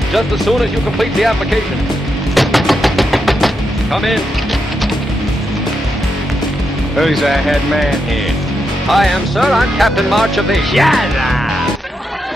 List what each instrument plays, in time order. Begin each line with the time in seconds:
0.02 picked electric bass F#1, distorted electric guitar F#2 C#3 F#3, kick, open hi-hat
0.20 distorted electric guitar F#2 C#3 F#3
0.30 distorted electric guitar F#2 C#3, kick
0.38 picked electric bass F#1, distorted electric guitar F#2 C#3 F#3, snare, open hi-hat
0.58 picked electric bass F#1, distorted electric guitar F#2 C#3 F#3, kick
0.67 distorted electric guitar F#2 C#3
0.75 picked electric bass E1, distorted electric guitar F#2 C#3 F#3, kick, open hi-hat
0.95 picked electric bass F#1, distorted electric guitar F#2 C#3 F#3
1.06 distorted electric guitar F#2 C#3
1.14 picked electric bass F#1, distorted electric guitar F#2 C#3 F#3, snare, open hi-hat
1.33 picked electric bass F#1, distorted electric guitar F#2 C#3 F#3, kick
1.42 distorted electric guitar F#2 C#3
1.50 picked electric bass F#1, distorted electric guitar F#2 C#3 F#3, kick, open hi-hat
1.70 picked electric bass F#1, distorted electric guitar F#2 C#3 F#3
1.79 distorted electric guitar F#2 C#3, kick
1.88 picked electric bass F#1, distorted electric guitar F#2 C#3 F#3, snare, open hi-hat
2.07 picked electric bass F#1, distorted electric guitar F#2 C#3 F#3, kick
2.17 distorted electric guitar F#2 C#3
2.26 picked electric bass F#1, distorted electric guitar F#2 C#3 F#3, kick, open hi-hat
2.45 picked electric bass C#2, distorted electric guitar F#2 C#3 F#3
2.56 distorted electric guitar F#2 C#3
2.64 picked electric bass F#1, distorted electric guitar F#2 C#3 F#3, snare, open hi-hat
2.83 picked electric bass F#1, distorted electric guitar F#2 C#3 F#3, kick
2.93 distorted electric guitar F#2 C#3
3.02 picked electric bass C#1, distorted electric guitar C#2 G#2 C#3, kick, open hi-hat
3.22 distorted electric guitar C#2 G#2 C#3
3.30 distorted electric guitar C#2 G#2, kick
3.40 picked electric bass C#1, distorted electric guitar C#2 G#2 C#3, snare, open hi-hat
3.59 picked electric bass C#1, distorted electric guitar C#2 G#2 C#3, kick
3.69 distorted electric guitar C#2 G#2
3.78 picked electric bass B1, distorted electric guitar C#2 G#2 C#3, kick, open hi-hat
3.96 picked electric bass C#1, distorted electric guitar C#2 G#2 C#3
4.06 distorted electric guitar C#2 G#2
4.15 picked electric bass C#1, distorted electric guitar C#2 G#2 C#3, snare, open hi-hat
4.34 picked electric bass C#1, distorted electric guitar C#2 G#2 C#3, kick
4.44 distorted electric guitar C#2 G#2
4.53 picked electric bass C#1, distorted electric guitar C#2 G#2 C#3, kick, open hi-hat
4.71 picked electric bass C#1, distorted electric guitar C#2 G#2 C#3
4.82 distorted electric guitar C#2 G#2, kick
4.91 picked electric bass C#1, distorted electric guitar C#2 G#2 C#3, snare, open hi-hat
5.09 picked electric bass C#1, distorted electric guitar C#2 G#2 C#3, kick
5.20 distorted electric guitar C#2 G#2
5.28 picked electric bass C#1, distorted electric guitar C#2 G#2 C#3, kick, open hi-hat
5.47 picked electric bass G#1, distorted electric guitar C#2 G#2 C#3
5.57 distorted electric guitar C#2 G#2
5.65 picked electric bass C#1, distorted electric guitar C#2 G#2 C#3, snare, open hi-hat
5.84 picked electric bass C#1, distorted electric guitar C#2 G#2 C#3, kick
5.94 distorted electric guitar C#2 G#2
6.03 picked electric bass F#1, distorted electric guitar F#2 C#3 F#3, kick, open hi-hat
6.21 distorted electric guitar F#2 C#3 F#3
6.31 distorted electric guitar F#2 C#3, kick
6.40 picked electric bass F#1, distorted electric guitar F#2 C#3 F#3, snare, open hi-hat
6.58 picked electric bass F#1, distorted electric guitar F#2 C#3 F#3, kick
6.69 distorted electric guitar F#2 C#3
6.78 picked electric bass E1, distorted electric guitar F#2 C#3 F#3, kick, open hi-hat
6.97 picked electric bass F#1, distorted electric guitar F#2 C#3 F#3
7.06 distorted electric guitar F#2 C#3
7.16 picked electric bass F#1, distorted electric guitar F#2 C#3 F#3, snare, open hi-hat
7.35 picked electric bass F#1, distorted electric guitar F#2 C#3 F#3, kick
7.45 distorted electric guitar F#2 C#3
7.54 picked electric bass F#1, distorted electric guitar F#2 C#3 F#3, kick, open hi-hat
7.72 picked electric bass F#1, distorted electric guitar F#2 C#3 F#3
7.82 distorted electric guitar F#2 C#3, kick
7.91 picked electric bass F#1, distorted electric guitar F#2 C#3 F#3, snare, open hi-hat
8.10 picked electric bass F#1, distorted electric guitar F#2 C#3 F#3, kick
8.20 distorted electric guitar F#2 C#3
8.28 picked electric bass F#1, distorted electric guitar F#2 C#3 F#3, kick, open hi-hat
8.46 picked electric bass C#2, distorted electric guitar F#2 C#3 F#3
8.58 distorted electric guitar F#2 C#3
8.66 picked electric bass F#1, distorted electric guitar F#2 C#3 F#3, snare
8.85 picked electric bass B1, distorted electric guitar F#2 C#3 F#3, floor tom
8.96 distorted electric guitar F#2 C#3
9.04 picked electric bass C#1, distorted electric guitar C#2, kick, crash, china
9.22 picked electric bass C#1, distorted electric guitar C#2
9.41 picked electric bass G1, distorted electric guitar G2, lead electric guitar F#4, snare, china
9.60 picked electric bass D1, distorted electric guitar D2, lead electric guitar G#4, kick
9.79 picked electric bass C#1, distorted electric guitar C#2, lead electric guitar B4, kick, china
9.98 picked electric bass E1, distorted electric guitar E2, lead electric guitar C#5
10.16 picked electric bass G1, distorted electric guitar G2, snare, china
10.37 lead electric guitar B4
10.55 picked electric bass C#1, distorted electric guitar C#2, lead electric guitar G#4, kick, china
10.73 picked electric bass C#1, distorted electric guitar C#2, lead electric guitar G#4
10.92 picked electric bass G1, distorted electric guitar G2, snare, china
11.11 picked electric bass D1, distorted electric guitar D2, kick
11.30 picked electric bass C#1, distorted electric guitar C#2, kick, china
11.48 picked electric bass E1, distorted electric guitar E2, lead electric guitar G#5
11.58 lead electric guitar B5
11.67 picked electric bass G1, distorted electric guitar G2, lead electric guitar G#5, snare, china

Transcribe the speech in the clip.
Just as soon as you complete the application. Come in. Who's that head man here? I am, sir. I'm Captain March of the. Shut up!